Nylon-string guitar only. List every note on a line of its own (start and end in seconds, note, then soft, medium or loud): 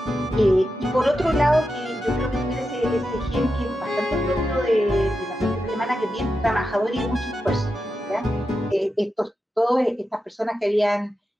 0.06 0.23 B2 medium
0.06 0.23 D3 medium
0.06 0.23 G#3 medium
0.06 0.23 B3 medium
0.06 0.23 G#4 medium
0.32 0.48 B2 medium
0.32 0.48 D3 medium
0.32 0.48 G#3 medium
0.32 0.49 B3 medium
0.32 0.48 G#4 medium
0.82 0.98 B2 medium
0.82 0.98 D3 medium
0.82 0.99 G#3 medium
0.82 0.99 B3 medium
0.82 0.99 G#4 medium
1.32 1.41 B2 medium
1.32 1.41 D3 medium
1.32 1.41 B3 loud
1.32 1.41 D4 loud
1.32 1.42 F#4 loud
2.07 2.24 B2 medium
2.07 2.24 D3 medium
2.07 2.24 B3 medium
2.07 2.24 D4 medium
2.07 2.24 F#4 medium
2.32 2.49 B2 medium
2.32 2.50 D3 medium
2.32 2.50 B3 medium
2.32 2.50 D4 medium
2.32 2.50 F#4 medium
2.84 3.00 B2 medium
2.84 3.00 D3 medium
2.84 3.00 B3 medium
2.84 3.01 D4 medium
2.84 3.00 F#4 medium
3.34 3.43 C#3 medium
3.34 3.43 F3 loud
3.34 3.43 G#3 medium
3.34 3.43 C#4 medium
3.34 3.43 F4 medium
4.11 4.28 C#3 medium
4.11 4.28 F3 medium
4.11 4.28 G#3 medium
4.11 4.28 C#4 medium
4.11 4.29 F4 medium
4.36 4.54 C#3 medium
4.36 4.54 F3 medium
4.36 4.54 G#3 medium
4.36 4.54 C#4 medium
4.36 4.54 F4 medium
4.88 5.06 C#3 medium
4.88 5.06 F3 medium
4.88 5.06 G#3 medium
4.88 5.06 C#4 medium
4.88 5.06 F4 medium
5.40 5.50 C#3 medium
5.40 5.50 F#3 medium
5.40 5.50 A3 medium
5.40 5.50 C#4 medium
5.40 5.50 F#4 medium
6.19 6.36 C#3 medium
6.19 6.36 F#3 medium
6.19 6.36 A3 medium
6.19 6.36 C#4 medium
6.19 6.36 F#4 medium
6.44 6.61 C#3 medium
6.44 6.61 F#3 medium
6.44 6.61 A3 medium
6.44 6.61 C#4 medium
6.44 6.62 F#4 medium
6.95 7.12 C#3 medium
6.95 7.13 F#3 medium
6.95 7.13 A3 medium
6.95 7.13 C#4 medium
6.95 7.13 F#4 medium
7.47 7.56 B2 medium
7.47 7.56 D3 medium
7.47 7.56 G#3 medium
7.47 7.56 B3 medium
7.47 7.56 G#4 medium
8.24 8.40 B2 medium
8.24 8.40 D3 medium
8.24 8.40 G#3 medium
8.24 8.40 B3 medium
8.24 8.41 G#4 medium
8.48 8.65 B2 medium
8.48 8.65 D3 medium
8.48 8.65 G#3 medium
8.48 8.65 B3 medium
8.48 8.65 G#4 medium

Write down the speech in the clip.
Eh, y por otro lado, que yo creo que tuviera ese, ese gen que es bastante propio de, de, la cultura alemana, que es bien trabajador y de mucho esfuerzo. ¿ya? Mm. Eh, estos, todas estas personas que habían